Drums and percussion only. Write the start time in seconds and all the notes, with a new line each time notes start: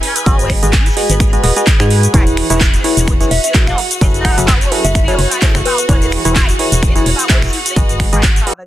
0.03 open hi-hat
0.16 closed hi-hat, cabasa
0.26 kick, closed hi-hat, cabasa
0.39 closed hi-hat, cabasa
0.50 finger snap, kick, open hi-hat
0.63 closed hi-hat, cabasa
0.73 kick, clap, closed hi-hat, cabasa
0.86 closed hi-hat, cabasa
0.97 open hi-hat
1.10 closed hi-hat, cabasa
1.20 finger snap, kick, closed hi-hat, cabasa
1.33 closed hi-hat, cabasa
1.44 open hi-hat
1.56 closed hi-hat, cabasa
1.67 kick, clap, closed hi-hat, cabasa
1.80 finger snap, cabasa
1.90 open hi-hat
2.03 closed hi-hat, cabasa
2.14 kick, closed hi-hat, cabasa
2.27 closed hi-hat, cabasa
2.37 finger snap, open hi-hat
2.50 closed hi-hat, cabasa
2.60 kick, clap, closed hi-hat, cabasa
2.74 closed hi-hat, cabasa
2.84 open hi-hat
2.97 closed hi-hat, cabasa
3.08 finger snap, kick, closed hi-hat, cabasa
3.21 closed hi-hat, cabasa
3.31 open hi-hat
3.44 closed hi-hat, cabasa
3.54 kick, clap, closed hi-hat, cabasa
3.67 finger snap, clap, cabasa
3.78 open hi-hat
3.91 closed hi-hat, cabasa
4.01 kick, closed hi-hat, cabasa
4.14 closed hi-hat, cabasa
4.25 finger snap, kick, open hi-hat
4.38 closed hi-hat, cabasa
4.48 kick, clap, closed hi-hat, cabasa
4.61 closed hi-hat, cabasa
4.72 open hi-hat
4.85 closed hi-hat, cabasa
4.95 finger snap, kick, closed hi-hat, cabasa
5.08 closed hi-hat, cabasa
5.19 open hi-hat
5.31 closed hi-hat, cabasa
5.42 kick, clap, closed hi-hat, cabasa
5.55 finger snap, cabasa
5.65 open hi-hat
5.78 closed hi-hat, cabasa
5.89 kick, closed hi-hat, cabasa
6.02 closed hi-hat, cabasa
6.12 finger snap, open hi-hat
6.25 closed hi-hat, cabasa
6.35 kick, clap, closed hi-hat, cabasa
6.49 closed hi-hat, cabasa
6.59 open hi-hat
6.72 closed hi-hat, cabasa
6.83 finger snap, kick, closed hi-hat, cabasa
6.96 closed hi-hat, cabasa
7.06 open hi-hat
7.19 closed hi-hat, cabasa
7.29 kick, clap, closed hi-hat, cabasa
7.42 finger snap, clap, cabasa
7.53 open hi-hat
7.66 closed hi-hat, cabasa
7.76 kick, closed hi-hat, cabasa
7.89 closed hi-hat, cabasa
8.00 finger snap, kick, open hi-hat
8.13 closed hi-hat, cabasa
8.23 kick, clap, closed hi-hat, cabasa
8.36 closed hi-hat, cabasa
8.47 open hi-hat